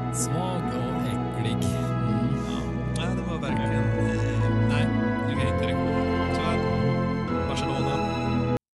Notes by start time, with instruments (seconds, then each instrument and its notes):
Already playing: felt piano B1 B2 F#5, double bass section B1, cello section B2, harp B2 B4, french horn section F#3, viola section B3 E4, clarinet G#4, violin section G#4 F#5, flute section A4, oboe E5
0.01 harp E3
0.17 felt piano B3 E4 B4
0.31 harp E4
0.63 felt piano B1 B2, harp B4
0.96 harp G#5
1.12 felt piano B3 E4 B4
1.28 harp B4
1.58 felt piano B1 B2 E5, french horn section E3, harp B3, flute section G#4, clarinet G#4, oboe E5, violin section E5
1.91 harp G#3
2.07 felt piano G#3 E4 B4
2.21 harp E4
2.53 felt piano B1 B2, harp B4, oboe D5
2.86 harp G#4
3.01 felt piano G#3 E4 B4
3.17 harp B4
3.47 felt piano A1 A2 A5, double bass section A1, cello section A2, timpani A2, harp A2, french horn section A3, viola section C#4, clarinet B4, violin section B4 A5, flute section C#5, oboe C#5
3.79 harp C#4
3.95 felt piano C#4 E4 B4
4.10 harp E4
4.40 felt piano A1 A2 B5, french horn section B3, harp B4, clarinet B4, oboe C#5, flute section E5, violin section B5
4.71 harp C#5
4.87 felt piano C#4 E4 B4
5.03 harp B4
5.34 felt piano F1 F2 C6, double bass section F1, harp F2, cello section F2, french horn section C4, viola section C4 F4, violin section A4 C6, clarinet A4, oboe C5, flute section F5
5.67 harp C4
5.85 felt piano C4 F4 A4
6.00 harp F4
6.31 felt piano F1 F2, harp A4
6.64 harp C5
6.82 felt piano C4 F4 A4
6.96 harp A4
7.28 double bass section E1, felt piano E1 E2 E6, harp E2, cello section E2, viola section G#3 E4, french horn section E4, clarinet G#4, violin section B4 E6, oboe B4, flute section G#5
7.61 harp G#3
7.77 felt piano G#3 E4 B4
7.93 harp E4
8.25 felt piano E1 E2, harp B4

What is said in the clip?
Svag Ja. och äcklig. Mm. Ja, nej, den var verkligen... Eh, nej, det kan jag inte rekommendera. Tyvärr. Jaha. Barcelona.